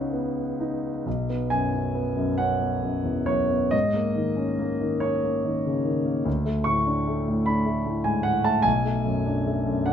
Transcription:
grand piano
Already playing: C#2 B3 C#4 D#4 F#4 F#5
0.13 B3
0.60 D#4
1.06 B1
1.30 B3
1.50 F#2 G#5
1.73 C#4
1.95 B3
2.16 F#2
2.38 C#4 F#5
2.60 B3
2.82 F#2
3.04 E2
3.26 F#2 C#5
3.50 B3
3.71 G#2 D#5
3.94 A#3
4.15 D#3
4.36 C#4
4.59 A#3
4.81 D#3
5.00 C#4 C#5
5.23 A#3
5.45 D#3
5.66 C#3
5.85 D#3
6.06 A#3
6.25 D2
6.45 A3
6.64 A2 C#6
6.86 D4
7.07 A3
7.28 A2
7.46 D4 B5
7.66 A3
7.86 A2
8.04 G#2 G#5
8.23 A2 F#5
8.44 A3 A5
8.62 B1 G#5
8.85 A3
9.05 F#2
9.26 D4
9.47 A3
9.66 F#2
9.86 D4 F#5

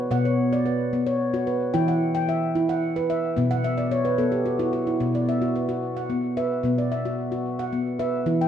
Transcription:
handpan
Already playing: B4
0.11 B2 B3 F#5
0.25 C#5
0.53 D5
0.66 B4
0.93 B3
1.07 C#5
1.34 F#4
1.47 B4
1.74 E3 E4 G5
1.88 F#5
2.15 G5
2.29 E5
2.55 E4
2.69 F#5
2.96 B4
3.10 E5
3.37 B2 B3
3.51 F#5
3.64 E5
3.78 D5
3.91 C#5
4.05 B4
4.18 B3 A4
4.32 G4
4.46 F#4
4.59 E4 F#4
4.73 F#4
4.87 E4
5.00 B2 B3
5.15 D5
5.29 E5
5.42 F#4
5.56 B4
5.69 F#4
5.97 F#5
6.10 B3
6.37 B4 E5
6.63 B2 B3
6.78 D5
6.92 E5
7.05 F#4
7.32 F#4
7.59 F#5
7.73 B3
7.99 B4 E5
8.26 E3 E4
8.41 G5

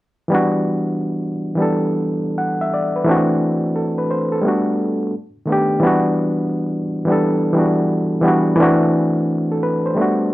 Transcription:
reed electric piano
0.28 E3 G3 B3
0.33 D4 F#4
1.55 E3 G3 B3
1.60 D4 A4
2.38 F#5
2.61 E5
2.74 D5
2.96 B4
3.04 E3 A3 C4
3.09 D4 F#4
3.76 A4
3.98 B4
4.11 C5
4.33 A4
4.42 G3 A3 B3
4.47 D4 F#4
5.45 D#3 A3 B3
5.50 D4 G4
5.80 E3 G3 B3
5.85 D4 F#4
7.05 E3 G3 B3
7.10 D4 A4
7.53 E3 G3 B3
7.58 D4 F#4
8.21 E3 G3 B3
8.26 D4 F#4
8.56 E3 A3 C4
8.60 D4 F#4
9.52 A4
9.63 B4
9.86 C5
9.95 G3 A3 B3
10.00 D4 F#4

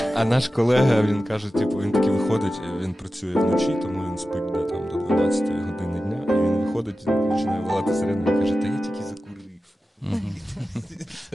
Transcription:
upright piano
Already playing: G3 B3 C4 D4 F4 A4 D5 E5 G5
0.20 A4
0.76 G3 C4 D4 E4 A4
1.54 F3 B3 D4 E4 G#4
1.94 G3 B3 C4 D4 A4
3.35 G3 A#3 C#4 E4 A4
3.51 F3 C4 D4 E4 A4
4.31 C5
4.54 A4
4.71 G4
4.94 F4
5.09 A3 C4 D4 G4 A4
5.17 B4
6.28 A3 C4 D4 G4 C5
7.07 A3 D4 E4 G4 C5 E5
7.30 G5
7.47 G5
7.69 A5
7.86 A3 D4 E4 G4 B4
8.26 A3 C4 D4 G4 B4

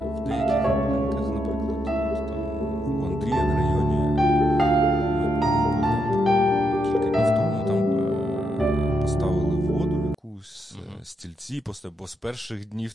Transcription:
grand piano
Already playing: C#2 C#3 A3 E4 A4 E5 A5
0.04 A3
0.25 C#3
0.31 F5
0.40 E5
0.46 A3 D5
0.58 E5
0.64 C#2 C#5
0.88 C#3
1.08 A3
1.27 E4
1.48 A3
1.68 A4
1.87 E4 E5
2.11 A4
2.36 E4
2.60 A3
2.86 C#3
3.09 A3
3.32 D2 A5
3.56 A2
3.77 A3
3.98 D4
4.18 F4 G5
4.41 A4
4.60 F4 F5
4.82 A4
5.01 D4
5.24 A3
5.42 A2 A#5
5.65 A3
5.83 A#2 A5
6.06 G3
6.26 A#3 G5
6.51 D4
6.72 G4
6.95 A#4
7.14 A2 E5
7.40 E3
7.62 G3
7.86 C#4
8.11 A4
8.36 G4
8.58 D2 D5
8.88 A2
9.16 F3
9.42 D4
9.69 A4
9.95 F4

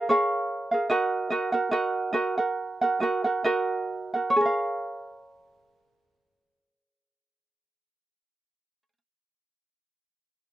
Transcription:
ukulele
0.09 G#4 A#4 C#5 F5
0.71 G#4 A#4 F5
0.90 F#4 A#4 D#5 F#5
1.30 F#4 A#4 D#5 F#5
1.52 F#4 A#4 F#5
1.71 F#4 A#4 D#5 F#5
2.13 F#4 A#4 D#5 F#5
2.38 F#4 A#4 F#5
2.81 F#4 A#4 F#5
3.00 F#4 A#4 D#5 F#5
3.24 F#4 A#4 F#5
3.44 F#4 A#4 D#5 F#5
4.14 F#4 A#4 F#5
4.30 C#5
4.36 G#4
4.41 A#4
4.46 F5

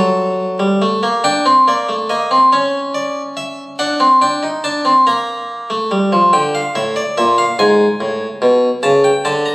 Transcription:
harpsichord
Already playing: F#3 A4
0.59 G3
0.82 A3
1.03 A#3
1.24 D4 G5
1.46 C4
1.68 A#3 D5
1.89 A3
2.10 A#3 D#5
2.31 C4
2.52 C#4 C#5
2.94 D5
3.37 E5
3.79 D4 F#5
4.00 C4
4.22 D4 G5
4.43 D#4
4.64 D4 A5
4.85 C4
5.07 A#3 A#5
5.70 A3
5.91 G3
6.12 F3
6.33 D3 G5
6.55 F5
6.75 A2 E5
6.96 D5
7.18 A#2 E5
7.38 F5
7.59 G#2 G#5
8.01 A2
8.42 B2
8.83 C#3 A5
9.04 G5
9.25 D3 A5
9.46 A#5

